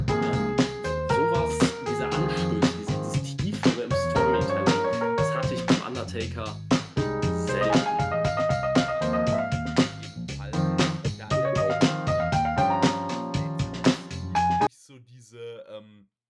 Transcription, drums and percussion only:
0.08 kick, closed hi-hat, tambourine
0.21 snare
0.33 kick, closed hi-hat, tambourine
0.58 snare, clap, closed hi-hat, tambourine
0.84 closed hi-hat, tambourine
1.09 kick, closed hi-hat, tambourine
1.35 kick, closed hi-hat, tambourine
1.49 snare
1.61 snare, clap, closed hi-hat, tambourine
1.86 closed hi-hat, tambourine
2.11 closed hi-hat, tambourine
2.37 closed hi-hat, tambourine
2.62 snare, clap, closed hi-hat, tambourine
2.88 kick, snare, closed hi-hat, tambourine
3.14 kick, closed hi-hat, tambourine
3.38 kick, closed hi-hat, tambourine
3.53 snare
3.64 snare, clap, closed hi-hat, tambourine
3.90 kick, closed hi-hat, tambourine
4.15 kick, closed hi-hat, tambourine
4.41 kick, closed hi-hat, tambourine
4.66 snare, clap, closed hi-hat, tambourine
4.93 closed hi-hat, tambourine
5.18 kick, closed hi-hat, tambourine
5.43 kick, closed hi-hat, tambourine
5.57 snare
5.69 snare, clap, closed hi-hat, tambourine
5.95 closed hi-hat, tambourine
6.20 closed hi-hat, tambourine
6.46 closed hi-hat, tambourine
6.71 snare, clap, closed hi-hat, tambourine
6.97 kick, snare, closed hi-hat, tambourine
7.22 kick, closed hi-hat, tambourine
7.47 closed hi-hat, tambourine
7.62 snare
7.73 snare, clap, closed hi-hat, tambourine
7.99 kick, closed hi-hat, tambourine
8.24 kick, closed hi-hat, tambourine
8.39 snare
8.50 kick, closed hi-hat, tambourine
8.75 snare, clap, closed hi-hat, tambourine
9.02 closed hi-hat, tambourine
9.27 kick, closed hi-hat, tambourine
9.52 kick, closed hi-hat
9.65 snare
9.77 snare, clap, closed hi-hat, tambourine
10.03 closed hi-hat, tambourine
10.28 closed hi-hat, tambourine
10.53 closed hi-hat, tambourine
10.78 snare, clap, closed hi-hat, tambourine
11.05 kick, closed hi-hat, tambourine
11.30 kick, closed hi-hat, tambourine
11.55 kick, closed hi-hat
11.69 snare
11.81 snare, clap, closed hi-hat, tambourine
12.07 kick, closed hi-hat, tambourine
12.32 kick, closed hi-hat, tambourine
12.58 kick, closed hi-hat, tambourine
12.83 snare, clap, closed hi-hat, tambourine
13.09 snare, closed hi-hat, tambourine
13.34 kick, closed hi-hat, tambourine
13.59 kick, closed hi-hat
13.73 snare
13.85 snare, clap, closed hi-hat, tambourine
14.11 closed hi-hat, tambourine
14.35 closed hi-hat, tambourine
14.50 snare
14.61 closed hi-hat, tambourine

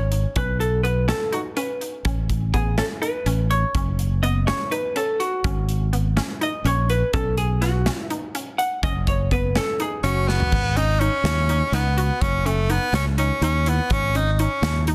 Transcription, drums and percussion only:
0.12 closed hi-hat
0.36 kick, closed hi-hat
0.61 closed hi-hat
0.85 closed hi-hat
1.09 snare, closed hi-hat
1.33 closed hi-hat
1.57 closed hi-hat
1.81 closed hi-hat
2.05 kick, closed hi-hat
2.30 kick, closed hi-hat
2.54 kick, closed hi-hat
2.78 snare, closed hi-hat
3.03 closed hi-hat
3.26 closed hi-hat
3.51 closed hi-hat
3.75 kick, closed hi-hat
3.99 closed hi-hat
4.23 closed hi-hat
4.48 snare, closed hi-hat
4.72 closed hi-hat
4.96 closed hi-hat
5.20 closed hi-hat
5.44 kick, closed hi-hat
5.69 closed hi-hat
5.93 closed hi-hat
6.17 snare, closed hi-hat
6.42 closed hi-hat
6.65 closed hi-hat
6.90 closed hi-hat
7.13 kick, closed hi-hat
7.37 closed hi-hat
7.62 snare, closed hi-hat
7.86 snare, closed hi-hat
8.10 closed hi-hat
8.35 closed hi-hat
8.59 closed hi-hat
8.83 kick, closed hi-hat
9.07 kick, closed hi-hat
9.31 kick, closed hi-hat
9.55 snare, closed hi-hat
9.80 closed hi-hat
10.04 closed hi-hat
10.29 snare
10.40 floor tom
10.52 kick, crash
10.77 closed hi-hat
11.01 closed hi-hat
11.25 snare, closed hi-hat
11.49 closed hi-hat
11.73 snare, closed hi-hat
11.98 closed hi-hat
12.22 kick, closed hi-hat
12.46 closed hi-hat
12.70 closed hi-hat
12.94 snare, closed hi-hat
13.18 closed hi-hat
13.42 closed hi-hat
13.66 closed hi-hat
13.90 kick, closed hi-hat
14.15 closed hi-hat
14.39 closed hi-hat
14.63 snare, closed hi-hat
14.87 closed hi-hat

